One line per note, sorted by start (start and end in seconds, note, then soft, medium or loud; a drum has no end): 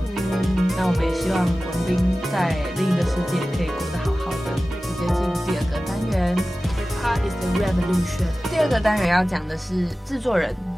0.00 6.11 D#4 medium
0.00 6.11 D#5 medium
0.06 closed hi-hat soft
0.06 shaker soft
0.17 0.28 A#1 loud
0.17 0.37 D#4 loud
0.17 0.37 F#4 medium
0.17 0.38 A#4 loud
0.17 0.38 C#5 loud
0.17 open hi-hat loud
0.17 shaker medium
0.32 0.40 A#1 medium
0.32 0.40 F#3 loud
0.32 0.40 A#3 medium
0.32 0.40 C#4 medium
0.32 0.41 D#4 medium
0.32 0.39 G#4 medium
0.32 0.41 A#4 loud
0.32 closed hi-hat soft
0.32 shaker soft
0.43 0.54 D#2 medium
0.43 0.52 G#4 medium
0.43 kick loud
0.43 snare loud
0.43 closed hi-hat medium
0.43 shaker soft
0.57 0.95 D#4 medium
0.57 0.95 F#4 medium
0.57 0.95 A#4 medium
0.57 0.95 C#5 medium
0.57 closed hi-hat soft
0.57 shaker soft
0.69 0.80 A#1 loud
0.69 0.81 C#5 medium
0.69 open hi-hat loud
0.69 shaker medium
0.83 0.92 A#1 medium
0.83 1.55 A#4 loud
0.83 closed hi-hat soft
0.83 shaker soft
0.95 1.06 D#2 loud
0.95 kick loud
0.95 closed hi-hat medium
0.95 shaker soft
1.09 closed hi-hat soft
1.09 shaker soft
1.21 1.32 A#1 loud
1.21 open hi-hat loud
1.21 shaker medium
1.35 1.44 A#1 loud
1.35 1.46 D#4 loud
1.35 1.47 F#4 loud
1.35 1.47 A#4 loud
1.35 1.47 C#5 loud
1.35 open hi-hat medium
1.35 shaker soft
1.47 1.58 D#2 medium
1.47 kick loud
1.47 snare loud
1.47 closed hi-hat medium
1.47 shaker soft
1.60 1.72 D#4 medium
1.60 1.72 F#4 medium
1.60 1.73 A#4 medium
1.60 1.73 C#5 medium
1.60 closed hi-hat soft
1.60 shaker soft
1.72 1.84 A#1 medium
1.72 2.99 G#3 medium
1.72 2.99 B3 medium
1.72 2.99 C#4 medium
1.72 2.99 F4 medium
1.72 3.00 B4 medium
1.72 open hi-hat loud
1.72 shaker medium
1.86 1.96 A#1 loud
1.86 muted clean electric guitar stroke soft
1.86 closed hi-hat soft
1.86 shaker soft
1.98 2.09 C#2 loud
1.98 kick loud
1.98 closed hi-hat medium
1.98 shaker soft
2.13 closed hi-hat soft
2.13 shaker soft
2.23 2.35 C#3 loud
2.23 2.44 F4 loud
2.23 2.44 G#4 loud
2.23 2.44 B4 loud
2.23 2.45 C#5 loud
2.23 open hi-hat loud
2.23 shaker medium
2.38 2.47 C#3 medium
2.38 closed hi-hat soft
2.38 shaker soft
2.50 2.61 C#2 medium
2.50 kick loud
2.50 snare loud
2.50 closed hi-hat medium
2.50 shaker soft
2.64 3.01 F4 medium
2.64 3.02 G#4 medium
2.64 3.02 B4 medium
2.64 3.02 D#5 medium
2.64 closed hi-hat soft
2.64 shaker soft
2.76 2.87 C#3 loud
2.76 2.87 G#4 medium
2.76 open hi-hat loud
2.76 shaker medium
2.91 2.99 C#3 medium
2.91 3.11 G#4 medium
2.91 closed hi-hat soft
2.91 shaker soft
3.01 3.13 C#2 loud
3.01 3.64 G#3 loud
3.01 3.64 B3 medium
3.01 3.65 C#4 medium
3.01 3.65 F4 medium
3.01 3.65 B4 loud
3.01 kick loud
3.01 closed hi-hat medium
3.01 shaker soft
3.16 closed hi-hat soft
3.16 shaker soft
3.28 3.39 C#3 loud
3.28 open hi-hat loud
3.28 shaker medium
3.42 3.51 C#3 loud
3.42 3.53 F4 loud
3.42 3.53 G#4 loud
3.42 3.54 B4 loud
3.42 3.54 C#5 loud
3.42 closed hi-hat soft
3.42 shaker soft
3.54 3.65 C#2 medium
3.54 kick loud
3.54 snare loud
3.54 closed hi-hat medium
3.54 shaker soft
3.67 3.78 G#3 medium
3.67 3.78 B3 medium
3.67 3.78 C#4 medium
3.67 3.78 F4 medium
3.67 3.79 G#4 medium
3.67 3.79 B4 medium
3.67 3.78 B4 loud
3.67 3.85 C#5 loud
3.67 3.80 D#5 loud
3.67 closed hi-hat soft
3.67 shaker soft
3.79 3.90 D#2 medium
3.79 4.22 D#4 medium
3.79 4.22 F#4 medium
3.79 4.22 A#4 medium
3.79 4.22 C#5 medium
3.79 open hi-hat loud
3.79 shaker medium
3.94 4.03 A#1 loud
3.94 closed hi-hat soft
3.94 shaker soft
4.05 4.16 D#2 medium
4.05 kick loud
4.05 closed hi-hat medium
4.05 shaker soft
4.20 4.40 C#5 medium
4.20 closed hi-hat soft
4.20 shaker soft
4.30 4.42 A#1 loud
4.30 4.51 D#4 loud
4.30 4.51 F#4 loud
4.30 4.51 A#4 loud
4.30 4.52 C#5 loud
4.30 open hi-hat loud
4.30 shaker medium
4.45 4.54 A#1 medium
4.45 4.54 F#3 medium
4.45 4.54 A#3 medium
4.45 4.54 C#4 medium
4.45 4.54 D#4 medium
4.45 4.54 A#4 loud
4.45 closed hi-hat soft
4.45 shaker soft
4.57 4.68 D#2 medium
4.57 kick loud
4.57 snare loud
4.57 closed hi-hat medium
4.57 shaker soft
4.71 5.08 D#4 medium
4.71 5.09 F#4 medium
4.71 5.09 A#4 medium
4.71 5.09 D#5 medium
4.71 closed hi-hat soft
4.71 shaker soft
4.83 4.94 A#1 medium
4.83 4.92 C#5 medium
4.83 open hi-hat loud
4.83 shaker medium
4.97 5.06 A#1 medium
4.97 5.05 C#5 medium
4.97 closed hi-hat soft
4.97 shaker soft
5.09 5.20 D#2 loud
5.09 5.49 D#5 medium
5.09 kick loud
5.09 closed hi-hat medium
5.09 shaker soft
5.23 closed hi-hat soft
5.23 shaker soft
5.34 5.46 A#1 medium
5.34 open hi-hat loud
5.34 shaker medium
5.48 5.58 A#1 medium
5.48 5.60 D#4 loud
5.48 5.60 F#4 loud
5.48 5.61 A#4 loud
5.48 5.61 C#5 loud
5.48 open hi-hat medium
5.48 shaker soft
5.60 5.81 D#2 medium
5.60 kick loud
5.60 snare loud
5.60 closed hi-hat medium
5.60 shaker soft
5.74 6.11 F#3 medium
5.74 6.11 A#3 medium
5.74 6.11 C#4 medium
5.74 5.86 D#4 medium
5.74 6.11 D#4 medium
5.74 5.86 F#4 medium
5.74 5.86 A#4 medium
5.74 6.11 A#4 medium
5.74 5.87 C#5 medium
5.74 closed hi-hat soft
5.74 shaker soft
5.86 5.97 A#1 medium
5.86 open hi-hat loud
5.86 shaker medium
6.00 6.09 A#1 medium
6.00 muted clean electric guitar stroke soft
6.00 closed hi-hat soft
6.00 shaker soft
6.12 6.23 F#2 loud
6.12 9.05 D#4 medium
6.12 9.05 D#5 medium
6.12 kick loud
6.12 closed hi-hat medium
6.12 shaker soft
6.27 closed hi-hat soft
6.27 shaker soft
6.37 6.49 F#1 loud
6.37 6.58 F4 loud
6.37 6.58 F#4 loud
6.37 6.58 A#4 loud
6.37 6.58 C#5 loud
6.37 open hi-hat loud
6.37 shaker medium
6.53 6.61 F#1 medium
6.53 closed hi-hat soft
6.53 shaker soft
6.64 6.75 F#2 medium
6.64 kick loud
6.64 snare loud
6.64 closed hi-hat medium
6.64 shaker soft
6.78 7.15 F4 medium
6.78 7.15 F#4 medium
6.78 7.16 A#4 medium
6.78 7.16 C#5 medium
6.78 closed hi-hat soft
6.78 shaker soft
6.90 7.01 F#1 loud
6.90 7.01 G#4 medium
6.90 open hi-hat loud
6.90 shaker medium
7.04 7.13 F#1 medium
7.04 7.25 G#4 medium
7.04 closed hi-hat soft
7.04 shaker soft
7.15 7.27 F#2 loud
7.15 7.78 F#3 loud
7.15 7.78 A#3 medium
7.15 7.78 C#4 medium
7.15 7.79 A#4 loud
7.15 7.79 F5 medium
7.15 kick loud
7.15 closed hi-hat medium
7.15 shaker soft
7.30 closed hi-hat soft
7.30 shaker soft
7.41 7.53 F#1 loud
7.41 open hi-hat loud
7.41 shaker medium
7.55 7.65 F#1 medium
7.55 7.67 F4 loud
7.55 7.67 F#4 loud
7.55 7.67 A#4 loud
7.55 7.68 C#5 loud
7.55 closed hi-hat soft
7.55 shaker soft
7.67 7.78 F#2 medium
7.67 kick loud
7.67 snare loud
7.67 closed hi-hat medium
7.67 shaker soft
7.81 7.96 F#3 loud
7.81 7.96 A#3 medium
7.81 7.96 C#4 medium
7.81 7.93 F4 medium
7.81 7.96 F4 medium
7.81 7.93 F#4 medium
7.81 7.93 A#4 medium
7.81 7.96 A#4 loud
7.81 7.94 D#5 medium
7.81 closed hi-hat soft
7.81 shaker soft
7.93 8.04 F#1 medium
7.93 open hi-hat loud
7.93 shaker medium
8.07 8.16 F#1 loud
8.07 muted clean electric guitar stroke soft
8.07 closed hi-hat soft
8.07 shaker soft
8.19 8.30 D#2 loud
8.19 kick loud
8.19 closed hi-hat medium
8.19 shaker soft
8.34 closed hi-hat soft
8.34 shaker soft
8.44 8.56 A#1 loud
8.44 8.65 D#4 loud
8.44 8.65 F#4 loud
8.44 8.65 A#4 loud
8.44 8.65 C#5 loud
8.44 open hi-hat loud
8.44 shaker medium
8.59 8.68 A#1 medium
8.59 8.68 F#3 loud
8.59 8.68 A#3 medium
8.59 8.68 C#4 medium
8.59 8.68 D#4 medium
8.59 8.67 G#4 medium
8.59 8.68 A#4 loud
8.59 closed hi-hat soft
8.59 shaker soft
8.70 8.82 D#2 medium
8.70 8.80 G#4 medium
8.70 kick loud
8.70 snare loud
8.70 closed hi-hat medium
8.70 shaker soft
8.85 9.05 D#4 medium
8.85 9.05 F#4 medium
8.85 9.05 A#4 medium
8.85 9.05 D#5 medium
8.85 closed hi-hat soft
8.85 shaker soft
8.96 9.05 A#1 loud
8.96 9.05 C#5 medium
8.96 open hi-hat loud
8.96 shaker medium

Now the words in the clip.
嗯，那我们也希望文斌在另一个世界可以过得好好的。直接进第二个单元，K-pop is the revolution。第二个单元要讲的是制作人